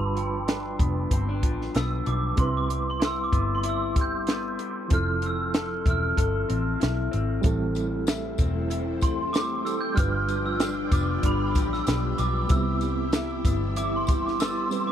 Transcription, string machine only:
7.43 E4 A4 C5 G5
9.96 F4 G4 D5
12.49 E4 E5

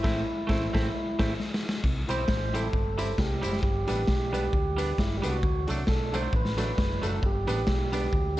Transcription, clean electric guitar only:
0.03 A3 C4 E4
0.47 A3 C4 E4
0.73 A3 C4 E4
1.19 A3 C4 E4
2.09 G3 C4 E4
2.54 G3 C4 E4
2.98 G3 C4 E4
3.42 G3 C4 E4
3.88 G3 B3 D4
4.33 G3 B3 D4
4.77 G3 B3 D4
5.22 G3 B3 D4
5.69 F#3 A3 D4
6.14 F#3 A3 D4
6.58 F#3 A3 D4
7.02 F#3 A3 D4
7.47 G3 B3 D4
7.92 G3 B3 D4

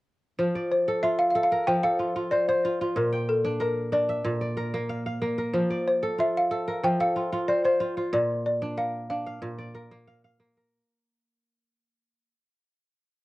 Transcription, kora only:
0.39 F3
0.55 D5
0.88 A4
1.03 F4
1.35 A4
1.52 A#4
1.68 F3
1.84 A4
1.99 F4
2.16 F4
2.32 C5
2.48 C5
2.65 F4
2.81 F4
2.96 A#2
3.12 G5
3.45 D4
3.60 A#4
3.92 D4
4.09 E5
4.24 A#2
4.41 D5
4.57 A#4
4.74 A#3
4.89 F5
5.06 F5
5.22 A#3
5.38 A#4
5.53 F3
5.70 D5
6.03 A4
6.18 F4
6.51 A4
6.68 A#4
6.83 F3
7.00 A4
7.16 F4
7.32 F4
7.48 C5
7.64 C5
7.80 F4
7.97 F4
8.13 A#2
8.62 D4
8.77 A#4
9.10 D4
9.26 F5
9.42 A#2
9.58 D5
9.75 A#4
9.91 A#3
10.07 F5
10.24 F5
10.40 A#3
10.57 A#4

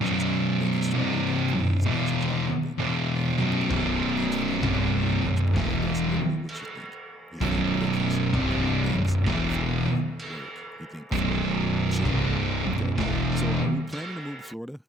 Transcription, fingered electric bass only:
3.71 B0
4.63 C1
5.24 B0
5.57 E1
7.41 B0
8.34 C1
8.95 B0
9.27 E1
11.13 B0
12.06 C1
12.66 B0
12.98 E1

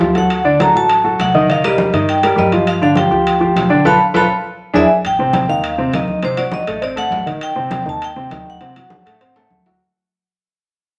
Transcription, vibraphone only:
0.18 F#5
0.62 A#5
0.77 A5
1.21 F#5
1.52 F5
1.65 D#5
2.09 G5
2.39 D#5
2.68 F5
2.83 F5
2.97 G5
3.87 F5 A5 B5
4.16 F5 A5 B5
4.76 D5 E5 G#5
5.07 G5
5.50 F5
5.95 D#5
6.25 C5
6.38 D5
6.54 D#5
6.84 D5
6.98 F#5
7.43 G5
7.89 A5
8.04 G5
8.50 F#5

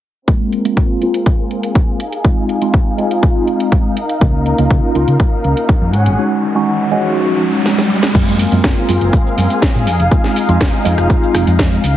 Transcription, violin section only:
0.28 C4 G#4 A#4 F5
2.00 D#4
3.97 A#4
5.93 C#4 G#4 F#5
8.15 C4 G#4 A#4 F5
9.87 D#4
11.84 D#4 A#4 F5

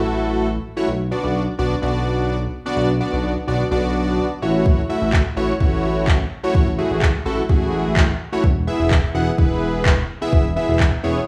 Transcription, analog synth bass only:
Already playing: A1
0.88 B1
1.24 B1
1.59 B1
1.82 B1
2.77 B1
3.13 B1
3.48 B1
3.71 B1
4.42 A1
5.02 A1
5.37 A1
5.60 A1
6.55 A1
6.91 A1
7.26 A1
7.49 A1
8.44 E1
8.80 E1
9.15 E1
9.38 E1
10.33 E1
10.69 E1
11.04 E1

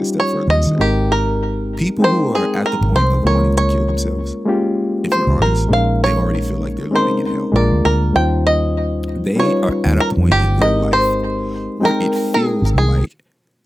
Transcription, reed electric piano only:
Already playing: G3 C#4 D#4 F4 G4 C5
0.77 G#3 C4 D#4 G4 A#4
2.00 G#3 C4 D#4 A#4 G5
3.23 G#3 A#3 C#4 F4 A#4
4.46 G#3 A#3 C#4 F4 G4
5.68 G#3 A#3 C#4 D#4
5.72 A#4
6.91 G#3 C4 C#4 D#4 A#4
7.52 G#3 A#3 D4 F4 A#4
8.13 G3 C#4 D#4 F4
8.17 C5
9.36 G3 C#4 D#4 F4 B4
9.47 C#5
10.59 G#3 C4 D#4 G4 A#4
11.80 G#3 C4 D#4 A#4 G5

